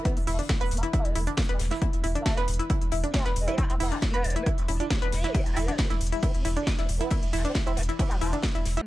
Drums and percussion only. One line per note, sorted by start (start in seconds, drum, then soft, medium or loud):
0.05 kick loud
0.05 closed hi-hat medium
0.17 closed hi-hat medium
0.27 open hi-hat loud
0.27 open hi-hat medium
0.39 closed hi-hat medium
0.49 kick loud
0.49 snare loud
0.49 closed hi-hat medium
0.61 closed hi-hat medium
0.71 closed hi-hat medium
0.71 open hi-hat loud
0.77 closed hi-hat medium
0.83 closed hi-hat medium
0.93 kick loud
0.93 closed hi-hat medium
1.05 closed hi-hat medium
1.15 closed hi-hat medium
1.15 open hi-hat loud
1.27 closed hi-hat medium
1.37 kick loud
1.37 snare loud
1.37 closed hi-hat medium
1.49 closed hi-hat medium
1.59 snare soft
1.59 closed hi-hat medium
1.59 open hi-hat loud
1.71 snare medium
1.71 closed hi-hat medium
1.82 kick loud
1.82 closed hi-hat medium
1.93 closed hi-hat medium
2.04 closed hi-hat medium
2.04 open hi-hat loud
2.15 closed hi-hat medium
2.26 kick loud
2.26 snare loud
2.26 closed hi-hat medium
2.37 snare soft
2.37 closed hi-hat medium
2.48 closed hi-hat medium
2.48 open hi-hat loud
2.54 closed hi-hat medium
2.59 closed hi-hat medium
2.70 kick loud
2.70 closed hi-hat medium
2.81 closed hi-hat medium
2.92 closed hi-hat medium
2.92 open hi-hat loud
3.04 closed hi-hat medium
3.14 kick loud
3.14 snare loud
3.14 closed hi-hat medium
3.26 snare medium
3.26 closed hi-hat medium
3.36 closed hi-hat medium
3.36 open hi-hat loud
3.48 closed hi-hat medium
3.48 closed hi-hat soft
3.58 kick loud
3.58 closed hi-hat medium
3.70 closed hi-hat medium
3.80 open hi-hat loud
3.80 open hi-hat medium
3.92 closed hi-hat medium
4.02 kick loud
4.02 snare loud
4.02 closed hi-hat loud
4.02 closed hi-hat medium
4.14 closed hi-hat medium
4.24 closed hi-hat medium
4.24 open hi-hat loud
4.30 closed hi-hat medium
4.36 closed hi-hat medium
4.46 kick loud
4.46 closed hi-hat medium
4.58 closed hi-hat medium
4.68 closed hi-hat medium
4.68 open hi-hat loud
4.80 closed hi-hat medium
4.90 kick loud
4.90 snare loud
4.90 closed hi-hat medium
5.02 closed hi-hat medium
5.12 snare soft
5.12 closed hi-hat medium
5.12 open hi-hat loud
5.24 snare medium
5.24 closed hi-hat medium
5.35 kick loud
5.35 closed hi-hat medium
5.35 closed hi-hat loud
5.35 ride medium
5.46 closed hi-hat medium
5.56 closed hi-hat medium
5.56 open hi-hat loud
5.68 closed hi-hat soft
5.78 kick loud
5.78 snare loud
5.78 closed hi-hat medium
5.78 ride medium
5.90 snare soft
5.90 closed hi-hat medium
6.01 closed hi-hat medium
6.01 open hi-hat loud
6.07 closed hi-hat medium
6.12 closed hi-hat medium
6.23 kick loud
6.23 closed hi-hat medium
6.23 ride medium
6.34 closed hi-hat soft
6.45 closed hi-hat medium
6.45 open hi-hat loud
6.57 closed hi-hat medium
6.67 kick loud
6.67 snare loud
6.67 closed hi-hat medium
6.67 ride medium
6.78 snare medium
6.78 closed hi-hat medium
6.89 closed hi-hat medium
6.89 open hi-hat loud
7.01 closed hi-hat medium
7.01 closed hi-hat soft
7.11 kick loud
7.11 closed hi-hat medium
7.11 ride medium
7.23 closed hi-hat medium
7.33 open hi-hat medium
7.33 open hi-hat loud
7.45 closed hi-hat medium
7.55 kick loud
7.55 snare loud
7.55 closed hi-hat medium
7.55 ride medium
7.67 closed hi-hat soft
7.77 closed hi-hat medium
7.77 open hi-hat loud
7.83 closed hi-hat medium
7.89 closed hi-hat medium
7.99 kick loud
7.99 closed hi-hat medium
7.99 ride medium
8.11 closed hi-hat soft
8.21 closed hi-hat medium
8.21 open hi-hat loud
8.33 closed hi-hat medium
8.43 kick loud
8.43 snare loud
8.43 closed hi-hat medium
8.43 ride medium
8.55 closed hi-hat medium
8.65 snare soft
8.65 closed hi-hat medium
8.65 open hi-hat loud
8.77 snare medium
8.77 closed hi-hat medium